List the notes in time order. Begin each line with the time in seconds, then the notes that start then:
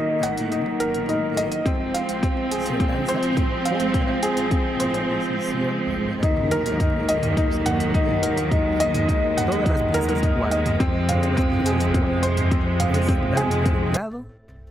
Already playing: D#3 F#3 A#3 D#4 A#4 D#5 F#5
0.23 F#5, closed hi-hat, mid tom
0.37 closed hi-hat
0.51 D#4, closed hi-hat
0.66 mid tom
0.80 A#4, closed hi-hat
0.94 closed hi-hat
1.09 D#4, closed hi-hat, mid tom
1.37 D#5, closed hi-hat
1.52 closed hi-hat, mid tom
1.65 F3 G#3 C4, kick, closed hi-hat
1.94 F5, closed hi-hat, mid tom
2.09 closed hi-hat
2.23 C4, kick, closed hi-hat
2.37 mid tom
2.51 G#4, closed hi-hat
2.66 closed hi-hat
2.80 C4, kick, closed hi-hat, mid tom
3.08 C5, closed hi-hat
3.23 closed hi-hat, mid tom
3.37 C4, kick, closed hi-hat
3.65 F5, closed hi-hat, mid tom
3.80 closed hi-hat
3.94 C4, kick, closed hi-hat
4.08 mid tom
4.23 G#4, closed hi-hat
4.37 closed hi-hat
4.51 C4, kick, closed hi-hat, mid tom
4.80 C5, closed hi-hat
4.94 closed hi-hat, mid tom
6.23 D#2 D#3 F#3 A#3 D#4, kick, closed hi-hat
6.37 mid tom
6.51 A#4, closed hi-hat
6.66 closed hi-hat
6.80 D#4, kick, closed hi-hat, mid tom
7.09 D#5, closed hi-hat
7.23 closed hi-hat, mid tom
7.37 D#4, kick, closed hi-hat
7.66 F#5, closed hi-hat, mid tom
7.80 closed hi-hat
7.94 D#4, kick, closed hi-hat
8.09 mid tom
8.23 A#4, closed hi-hat
8.37 closed hi-hat
8.51 G#3 D#4, kick, closed hi-hat, mid tom
8.80 D#5, closed hi-hat
8.94 closed hi-hat, mid tom
9.09 D#4, kick, closed hi-hat
9.37 F#5, closed hi-hat, mid tom
9.52 closed hi-hat
9.66 D#4, kick, closed hi-hat
9.80 mid tom
9.94 A#4, closed hi-hat
10.09 closed hi-hat
10.23 D#4, kick, closed hi-hat, mid tom
10.51 D#5, closed hi-hat
10.66 closed hi-hat, mid tom
10.80 F2 C3 F3 C4, kick, closed hi-hat
11.09 F5, closed hi-hat, mid tom
11.23 closed hi-hat
11.37 C4, kick, closed hi-hat
11.52 mid tom
11.66 G#4, closed hi-hat
11.80 closed hi-hat
11.94 C4, kick, closed hi-hat, mid tom
12.23 C5, closed hi-hat
12.37 closed hi-hat, mid tom
12.51 C4, kick, closed hi-hat
12.80 F5, closed hi-hat, mid tom
12.94 closed hi-hat
13.08 D#3 C4, kick, closed hi-hat
13.23 mid tom
13.37 G#4, closed hi-hat
13.51 closed hi-hat
13.65 C4, kick, closed hi-hat, mid tom